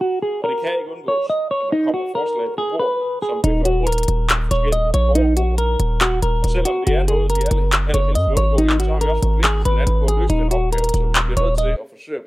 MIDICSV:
0, 0, Header, 1, 4, 480
1, 0, Start_track
1, 0, Key_signature, -6, "minor"
1, 0, Tempo, 428571
1, 11, Time_signature, 4, 2, 24, 8
1, 13182, End_track
2, 0, Start_track
2, 0, Title_t, "Clean electric guitar"
2, 0, Program_c, 0, 27
2, 11, Note_on_c, 0, 66, 86
2, 206, Note_off_c, 0, 66, 0
2, 251, Note_on_c, 0, 68, 83
2, 447, Note_off_c, 0, 68, 0
2, 490, Note_on_c, 0, 70, 64
2, 942, Note_off_c, 0, 70, 0
2, 1211, Note_on_c, 0, 73, 81
2, 1406, Note_off_c, 0, 73, 0
2, 1451, Note_on_c, 0, 75, 76
2, 1646, Note_off_c, 0, 75, 0
2, 1690, Note_on_c, 0, 73, 76
2, 1886, Note_off_c, 0, 73, 0
2, 1931, Note_on_c, 0, 63, 107
2, 2126, Note_off_c, 0, 63, 0
2, 2169, Note_on_c, 0, 66, 78
2, 2365, Note_off_c, 0, 66, 0
2, 2409, Note_on_c, 0, 70, 85
2, 2861, Note_off_c, 0, 70, 0
2, 2890, Note_on_c, 0, 68, 87
2, 3086, Note_off_c, 0, 68, 0
2, 3130, Note_on_c, 0, 71, 80
2, 3582, Note_off_c, 0, 71, 0
2, 3610, Note_on_c, 0, 68, 81
2, 3806, Note_off_c, 0, 68, 0
2, 3850, Note_on_c, 0, 63, 85
2, 4046, Note_off_c, 0, 63, 0
2, 4091, Note_on_c, 0, 66, 77
2, 4287, Note_off_c, 0, 66, 0
2, 4331, Note_on_c, 0, 70, 70
2, 4783, Note_off_c, 0, 70, 0
2, 5051, Note_on_c, 0, 73, 77
2, 5247, Note_off_c, 0, 73, 0
2, 5291, Note_on_c, 0, 75, 80
2, 5486, Note_off_c, 0, 75, 0
2, 5532, Note_on_c, 0, 73, 76
2, 5727, Note_off_c, 0, 73, 0
2, 5771, Note_on_c, 0, 63, 110
2, 5967, Note_off_c, 0, 63, 0
2, 6011, Note_on_c, 0, 66, 78
2, 6206, Note_off_c, 0, 66, 0
2, 6251, Note_on_c, 0, 70, 87
2, 6703, Note_off_c, 0, 70, 0
2, 6732, Note_on_c, 0, 66, 92
2, 6927, Note_off_c, 0, 66, 0
2, 6971, Note_on_c, 0, 70, 70
2, 7423, Note_off_c, 0, 70, 0
2, 7451, Note_on_c, 0, 66, 87
2, 7647, Note_off_c, 0, 66, 0
2, 7691, Note_on_c, 0, 66, 88
2, 7887, Note_off_c, 0, 66, 0
2, 7932, Note_on_c, 0, 68, 80
2, 8127, Note_off_c, 0, 68, 0
2, 8173, Note_on_c, 0, 70, 68
2, 8624, Note_off_c, 0, 70, 0
2, 8893, Note_on_c, 0, 73, 84
2, 9088, Note_off_c, 0, 73, 0
2, 9131, Note_on_c, 0, 75, 77
2, 9326, Note_off_c, 0, 75, 0
2, 9373, Note_on_c, 0, 73, 78
2, 9567, Note_off_c, 0, 73, 0
2, 9613, Note_on_c, 0, 63, 113
2, 9807, Note_off_c, 0, 63, 0
2, 9851, Note_on_c, 0, 66, 80
2, 10046, Note_off_c, 0, 66, 0
2, 10092, Note_on_c, 0, 70, 87
2, 10543, Note_off_c, 0, 70, 0
2, 10572, Note_on_c, 0, 68, 89
2, 10767, Note_off_c, 0, 68, 0
2, 10811, Note_on_c, 0, 71, 79
2, 11263, Note_off_c, 0, 71, 0
2, 11292, Note_on_c, 0, 68, 83
2, 11487, Note_off_c, 0, 68, 0
2, 11532, Note_on_c, 0, 63, 86
2, 11727, Note_off_c, 0, 63, 0
2, 11772, Note_on_c, 0, 66, 76
2, 11967, Note_off_c, 0, 66, 0
2, 12012, Note_on_c, 0, 70, 71
2, 12463, Note_off_c, 0, 70, 0
2, 12732, Note_on_c, 0, 73, 77
2, 12927, Note_off_c, 0, 73, 0
2, 12972, Note_on_c, 0, 75, 81
2, 13167, Note_off_c, 0, 75, 0
2, 13182, End_track
3, 0, Start_track
3, 0, Title_t, "808-style bass"
3, 0, Program_c, 1, 38
3, 3851, Note_on_c, 1, 27, 112
3, 4543, Note_off_c, 1, 27, 0
3, 4572, Note_on_c, 1, 27, 106
3, 5033, Note_off_c, 1, 27, 0
3, 5052, Note_on_c, 1, 27, 103
3, 5513, Note_off_c, 1, 27, 0
3, 5532, Note_on_c, 1, 34, 109
3, 6453, Note_off_c, 1, 34, 0
3, 6492, Note_on_c, 1, 27, 107
3, 6952, Note_off_c, 1, 27, 0
3, 6972, Note_on_c, 1, 27, 105
3, 7202, Note_off_c, 1, 27, 0
3, 7212, Note_on_c, 1, 27, 104
3, 7442, Note_off_c, 1, 27, 0
3, 7691, Note_on_c, 1, 30, 111
3, 8383, Note_off_c, 1, 30, 0
3, 8412, Note_on_c, 1, 30, 104
3, 8873, Note_off_c, 1, 30, 0
3, 8892, Note_on_c, 1, 30, 109
3, 9132, Note_on_c, 1, 42, 100
3, 9149, Note_off_c, 1, 30, 0
3, 9260, Note_on_c, 1, 30, 99
3, 9277, Note_off_c, 1, 42, 0
3, 9367, Note_off_c, 1, 30, 0
3, 9372, Note_on_c, 1, 32, 107
3, 10293, Note_off_c, 1, 32, 0
3, 10332, Note_on_c, 1, 32, 103
3, 10793, Note_off_c, 1, 32, 0
3, 10812, Note_on_c, 1, 32, 105
3, 11042, Note_off_c, 1, 32, 0
3, 11052, Note_on_c, 1, 32, 109
3, 11512, Note_off_c, 1, 32, 0
3, 11532, Note_on_c, 1, 27, 112
3, 12223, Note_off_c, 1, 27, 0
3, 12252, Note_on_c, 1, 27, 105
3, 12712, Note_off_c, 1, 27, 0
3, 12732, Note_on_c, 1, 27, 106
3, 13182, Note_off_c, 1, 27, 0
3, 13182, End_track
4, 0, Start_track
4, 0, Title_t, "Drums"
4, 3851, Note_on_c, 9, 42, 74
4, 3963, Note_off_c, 9, 42, 0
4, 4091, Note_on_c, 9, 42, 78
4, 4203, Note_off_c, 9, 42, 0
4, 4331, Note_on_c, 9, 42, 65
4, 4395, Note_off_c, 9, 42, 0
4, 4395, Note_on_c, 9, 42, 67
4, 4458, Note_off_c, 9, 42, 0
4, 4458, Note_on_c, 9, 42, 64
4, 4515, Note_off_c, 9, 42, 0
4, 4515, Note_on_c, 9, 42, 64
4, 4571, Note_off_c, 9, 42, 0
4, 4571, Note_on_c, 9, 42, 70
4, 4683, Note_off_c, 9, 42, 0
4, 4811, Note_on_c, 9, 39, 108
4, 4811, Note_on_c, 9, 42, 76
4, 4923, Note_off_c, 9, 39, 0
4, 4923, Note_off_c, 9, 42, 0
4, 5051, Note_on_c, 9, 42, 84
4, 5163, Note_off_c, 9, 42, 0
4, 5292, Note_on_c, 9, 42, 78
4, 5404, Note_off_c, 9, 42, 0
4, 5531, Note_on_c, 9, 42, 88
4, 5643, Note_off_c, 9, 42, 0
4, 5771, Note_on_c, 9, 42, 74
4, 5883, Note_off_c, 9, 42, 0
4, 6011, Note_on_c, 9, 42, 76
4, 6123, Note_off_c, 9, 42, 0
4, 6251, Note_on_c, 9, 42, 75
4, 6363, Note_off_c, 9, 42, 0
4, 6491, Note_on_c, 9, 42, 72
4, 6603, Note_off_c, 9, 42, 0
4, 6731, Note_on_c, 9, 39, 111
4, 6731, Note_on_c, 9, 42, 78
4, 6843, Note_off_c, 9, 39, 0
4, 6843, Note_off_c, 9, 42, 0
4, 6972, Note_on_c, 9, 42, 80
4, 7084, Note_off_c, 9, 42, 0
4, 7211, Note_on_c, 9, 42, 82
4, 7323, Note_off_c, 9, 42, 0
4, 7451, Note_on_c, 9, 42, 96
4, 7563, Note_off_c, 9, 42, 0
4, 7692, Note_on_c, 9, 42, 75
4, 7804, Note_off_c, 9, 42, 0
4, 7932, Note_on_c, 9, 42, 80
4, 8044, Note_off_c, 9, 42, 0
4, 8172, Note_on_c, 9, 42, 65
4, 8235, Note_off_c, 9, 42, 0
4, 8235, Note_on_c, 9, 42, 64
4, 8299, Note_off_c, 9, 42, 0
4, 8299, Note_on_c, 9, 42, 66
4, 8355, Note_off_c, 9, 42, 0
4, 8355, Note_on_c, 9, 42, 66
4, 8411, Note_off_c, 9, 42, 0
4, 8411, Note_on_c, 9, 42, 69
4, 8523, Note_off_c, 9, 42, 0
4, 8651, Note_on_c, 9, 39, 107
4, 8651, Note_on_c, 9, 42, 76
4, 8763, Note_off_c, 9, 39, 0
4, 8763, Note_off_c, 9, 42, 0
4, 8891, Note_on_c, 9, 42, 90
4, 9003, Note_off_c, 9, 42, 0
4, 9132, Note_on_c, 9, 42, 80
4, 9244, Note_off_c, 9, 42, 0
4, 9372, Note_on_c, 9, 42, 88
4, 9484, Note_off_c, 9, 42, 0
4, 9612, Note_on_c, 9, 42, 76
4, 9724, Note_off_c, 9, 42, 0
4, 9739, Note_on_c, 9, 39, 68
4, 9851, Note_off_c, 9, 39, 0
4, 9853, Note_on_c, 9, 42, 75
4, 9965, Note_off_c, 9, 42, 0
4, 10093, Note_on_c, 9, 42, 74
4, 10205, Note_off_c, 9, 42, 0
4, 10332, Note_on_c, 9, 42, 70
4, 10444, Note_off_c, 9, 42, 0
4, 10572, Note_on_c, 9, 39, 111
4, 10572, Note_on_c, 9, 42, 77
4, 10684, Note_off_c, 9, 39, 0
4, 10684, Note_off_c, 9, 42, 0
4, 10812, Note_on_c, 9, 42, 79
4, 10924, Note_off_c, 9, 42, 0
4, 11053, Note_on_c, 9, 42, 77
4, 11165, Note_off_c, 9, 42, 0
4, 11293, Note_on_c, 9, 42, 97
4, 11405, Note_off_c, 9, 42, 0
4, 11533, Note_on_c, 9, 42, 75
4, 11645, Note_off_c, 9, 42, 0
4, 11773, Note_on_c, 9, 42, 78
4, 11885, Note_off_c, 9, 42, 0
4, 12012, Note_on_c, 9, 42, 65
4, 12076, Note_off_c, 9, 42, 0
4, 12076, Note_on_c, 9, 42, 66
4, 12140, Note_off_c, 9, 42, 0
4, 12140, Note_on_c, 9, 42, 66
4, 12195, Note_off_c, 9, 42, 0
4, 12195, Note_on_c, 9, 42, 65
4, 12252, Note_off_c, 9, 42, 0
4, 12252, Note_on_c, 9, 42, 70
4, 12364, Note_off_c, 9, 42, 0
4, 12492, Note_on_c, 9, 39, 107
4, 12492, Note_on_c, 9, 42, 78
4, 12604, Note_off_c, 9, 39, 0
4, 12604, Note_off_c, 9, 42, 0
4, 12732, Note_on_c, 9, 42, 85
4, 12844, Note_off_c, 9, 42, 0
4, 12972, Note_on_c, 9, 42, 77
4, 13084, Note_off_c, 9, 42, 0
4, 13182, End_track
0, 0, End_of_file